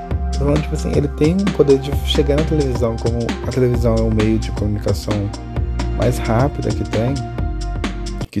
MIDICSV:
0, 0, Header, 1, 4, 480
1, 0, Start_track
1, 0, Tempo, 454545
1, 115, Time_signature, 4, 2, 24, 8
1, 8708, End_track
2, 0, Start_track
2, 0, Title_t, "Ambient pad"
2, 0, Program_c, 0, 92
2, 0, Note_on_c, 0, 53, 85
2, 0, Note_on_c, 0, 60, 72
2, 0, Note_on_c, 0, 67, 77
2, 0, Note_on_c, 0, 68, 76
2, 0, Note_on_c, 0, 77, 80
2, 109, Note_off_c, 0, 68, 0
2, 115, Note_off_c, 0, 53, 0
2, 115, Note_on_c, 0, 48, 77
2, 508, Note_on_c, 0, 65, 81
2, 834, Note_on_c, 0, 79, 85
2, 1677, Note_off_c, 0, 77, 0
2, 3954, Note_on_c, 0, 46, 89
2, 3955, Note_off_c, 0, 48, 0
2, 4050, Note_on_c, 0, 58, 89
2, 4352, Note_on_c, 0, 63, 73
2, 4595, Note_on_c, 0, 77, 92
2, 4952, Note_off_c, 0, 60, 0
2, 5138, Note_off_c, 0, 67, 0
2, 5348, Note_off_c, 0, 79, 0
2, 7792, Note_off_c, 0, 63, 0
2, 7795, Note_off_c, 0, 46, 0
2, 7810, Note_on_c, 0, 55, 93
2, 7967, Note_on_c, 0, 62, 87
2, 8160, Note_on_c, 0, 79, 74
2, 8430, Note_on_c, 0, 70, 76
2, 8691, Note_off_c, 0, 58, 0
2, 8708, Note_off_c, 0, 55, 0
2, 8708, Note_off_c, 0, 62, 0
2, 8708, Note_off_c, 0, 65, 0
2, 8708, Note_off_c, 0, 70, 0
2, 8708, Note_off_c, 0, 77, 0
2, 8708, Note_off_c, 0, 79, 0
2, 8708, End_track
3, 0, Start_track
3, 0, Title_t, "808-style bass"
3, 0, Program_c, 1, 38
3, 112, Note_on_c, 1, 36, 91
3, 2017, Note_off_c, 1, 36, 0
3, 2029, Note_on_c, 1, 36, 92
3, 3935, Note_off_c, 1, 36, 0
3, 3950, Note_on_c, 1, 34, 91
3, 5855, Note_off_c, 1, 34, 0
3, 5876, Note_on_c, 1, 34, 91
3, 7778, Note_off_c, 1, 34, 0
3, 7797, Note_on_c, 1, 31, 91
3, 8708, Note_off_c, 1, 31, 0
3, 8708, End_track
4, 0, Start_track
4, 0, Title_t, "Drums"
4, 115, Note_on_c, 9, 36, 125
4, 221, Note_off_c, 9, 36, 0
4, 349, Note_on_c, 9, 82, 57
4, 455, Note_off_c, 9, 82, 0
4, 508, Note_on_c, 9, 36, 65
4, 589, Note_on_c, 9, 38, 114
4, 614, Note_off_c, 9, 36, 0
4, 694, Note_off_c, 9, 38, 0
4, 830, Note_on_c, 9, 82, 58
4, 935, Note_off_c, 9, 82, 0
4, 985, Note_on_c, 9, 82, 33
4, 987, Note_on_c, 9, 36, 111
4, 1090, Note_off_c, 9, 82, 0
4, 1093, Note_off_c, 9, 36, 0
4, 1310, Note_on_c, 9, 37, 37
4, 1310, Note_on_c, 9, 82, 60
4, 1312, Note_on_c, 9, 36, 111
4, 1416, Note_off_c, 9, 37, 0
4, 1416, Note_off_c, 9, 82, 0
4, 1418, Note_off_c, 9, 36, 0
4, 1466, Note_on_c, 9, 82, 34
4, 1550, Note_on_c, 9, 38, 113
4, 1572, Note_off_c, 9, 82, 0
4, 1656, Note_off_c, 9, 38, 0
4, 1790, Note_on_c, 9, 37, 53
4, 1790, Note_on_c, 9, 82, 60
4, 1896, Note_off_c, 9, 37, 0
4, 1896, Note_off_c, 9, 82, 0
4, 2032, Note_on_c, 9, 36, 123
4, 2137, Note_off_c, 9, 36, 0
4, 2269, Note_on_c, 9, 37, 64
4, 2269, Note_on_c, 9, 38, 65
4, 2269, Note_on_c, 9, 82, 55
4, 2374, Note_off_c, 9, 37, 0
4, 2374, Note_off_c, 9, 38, 0
4, 2374, Note_off_c, 9, 82, 0
4, 2511, Note_on_c, 9, 38, 113
4, 2617, Note_off_c, 9, 38, 0
4, 2752, Note_on_c, 9, 82, 57
4, 2857, Note_off_c, 9, 82, 0
4, 2905, Note_on_c, 9, 37, 65
4, 2905, Note_on_c, 9, 82, 32
4, 2906, Note_on_c, 9, 36, 111
4, 3010, Note_off_c, 9, 37, 0
4, 3010, Note_off_c, 9, 82, 0
4, 3012, Note_off_c, 9, 36, 0
4, 3148, Note_on_c, 9, 82, 31
4, 3232, Note_on_c, 9, 36, 110
4, 3233, Note_off_c, 9, 82, 0
4, 3233, Note_on_c, 9, 82, 58
4, 3337, Note_off_c, 9, 36, 0
4, 3338, Note_off_c, 9, 82, 0
4, 3386, Note_on_c, 9, 82, 32
4, 3472, Note_on_c, 9, 38, 108
4, 3492, Note_off_c, 9, 82, 0
4, 3577, Note_off_c, 9, 38, 0
4, 3625, Note_on_c, 9, 36, 63
4, 3630, Note_on_c, 9, 37, 61
4, 3713, Note_on_c, 9, 82, 58
4, 3731, Note_off_c, 9, 36, 0
4, 3736, Note_off_c, 9, 37, 0
4, 3819, Note_off_c, 9, 82, 0
4, 3952, Note_on_c, 9, 36, 118
4, 4057, Note_off_c, 9, 36, 0
4, 4192, Note_on_c, 9, 82, 55
4, 4298, Note_off_c, 9, 82, 0
4, 4346, Note_on_c, 9, 36, 64
4, 4431, Note_on_c, 9, 38, 107
4, 4451, Note_off_c, 9, 36, 0
4, 4536, Note_off_c, 9, 38, 0
4, 4671, Note_on_c, 9, 82, 55
4, 4777, Note_off_c, 9, 82, 0
4, 4825, Note_on_c, 9, 82, 32
4, 4828, Note_on_c, 9, 36, 107
4, 4931, Note_off_c, 9, 82, 0
4, 4934, Note_off_c, 9, 36, 0
4, 5153, Note_on_c, 9, 37, 37
4, 5153, Note_on_c, 9, 82, 55
4, 5155, Note_on_c, 9, 36, 103
4, 5259, Note_off_c, 9, 37, 0
4, 5259, Note_off_c, 9, 82, 0
4, 5260, Note_off_c, 9, 36, 0
4, 5309, Note_on_c, 9, 82, 32
4, 5394, Note_on_c, 9, 38, 106
4, 5415, Note_off_c, 9, 82, 0
4, 5499, Note_off_c, 9, 38, 0
4, 5635, Note_on_c, 9, 37, 52
4, 5635, Note_on_c, 9, 82, 57
4, 5741, Note_off_c, 9, 37, 0
4, 5741, Note_off_c, 9, 82, 0
4, 5875, Note_on_c, 9, 36, 116
4, 5981, Note_off_c, 9, 36, 0
4, 6119, Note_on_c, 9, 37, 68
4, 6119, Note_on_c, 9, 38, 61
4, 6119, Note_on_c, 9, 82, 54
4, 6225, Note_off_c, 9, 37, 0
4, 6225, Note_off_c, 9, 38, 0
4, 6225, Note_off_c, 9, 82, 0
4, 6355, Note_on_c, 9, 38, 105
4, 6461, Note_off_c, 9, 38, 0
4, 6599, Note_on_c, 9, 82, 56
4, 6704, Note_off_c, 9, 82, 0
4, 6749, Note_on_c, 9, 36, 104
4, 6754, Note_on_c, 9, 37, 69
4, 6754, Note_on_c, 9, 82, 32
4, 6855, Note_off_c, 9, 36, 0
4, 6859, Note_off_c, 9, 37, 0
4, 6859, Note_off_c, 9, 82, 0
4, 6996, Note_on_c, 9, 82, 31
4, 7077, Note_off_c, 9, 82, 0
4, 7077, Note_on_c, 9, 36, 105
4, 7077, Note_on_c, 9, 82, 56
4, 7182, Note_off_c, 9, 36, 0
4, 7183, Note_off_c, 9, 82, 0
4, 7232, Note_on_c, 9, 82, 32
4, 7320, Note_on_c, 9, 38, 104
4, 7338, Note_off_c, 9, 82, 0
4, 7425, Note_off_c, 9, 38, 0
4, 7471, Note_on_c, 9, 36, 60
4, 7475, Note_on_c, 9, 37, 62
4, 7560, Note_on_c, 9, 82, 55
4, 7576, Note_off_c, 9, 36, 0
4, 7580, Note_off_c, 9, 37, 0
4, 7665, Note_off_c, 9, 82, 0
4, 7797, Note_on_c, 9, 36, 117
4, 7902, Note_off_c, 9, 36, 0
4, 8038, Note_on_c, 9, 82, 57
4, 8144, Note_off_c, 9, 82, 0
4, 8190, Note_on_c, 9, 36, 60
4, 8277, Note_on_c, 9, 38, 102
4, 8295, Note_off_c, 9, 36, 0
4, 8383, Note_off_c, 9, 38, 0
4, 8516, Note_on_c, 9, 82, 55
4, 8622, Note_off_c, 9, 82, 0
4, 8668, Note_on_c, 9, 36, 105
4, 8669, Note_on_c, 9, 82, 33
4, 8708, Note_off_c, 9, 36, 0
4, 8708, Note_off_c, 9, 82, 0
4, 8708, End_track
0, 0, End_of_file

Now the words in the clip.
Tô falando, tipo assim, ele tem um poder de chegar na televisão, como a televisão é o meio de comunicação mais rápida que tem, que